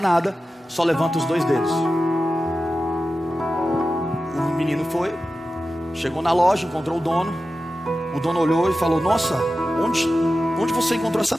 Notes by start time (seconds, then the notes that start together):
0.13 B2
0.91 E3 C#4
1.19 E4
1.40 F#4
1.56 G#4
1.68 E3 E4
1.85 F#4
2.45 E2
3.23 B2
3.31 F#4
3.40 E4
3.53 E3
3.57 F#3
3.62 G#3 B3
3.70 C#4
3.74 E4
3.79 F#4
4.00 E3
4.38 E4
4.77 E3
5.55 E2
6.30 B2
7.08 E3 C#5
7.86 E3 B4
8.28 C#5
8.48 B4
8.64 E2 C#5
8.81 B4
8.95 C#5
9.09 E5
9.24 C#5
9.39 B2 B4
9.58 E4
9.67 E4
9.76 E4
9.86 E4
9.95 E4
10.04 E4
10.14 E4
10.20 E3 E4
10.33 E4
10.43 E4
10.52 E4
10.62 E4
10.70 E4
10.97 E3
11.14 E4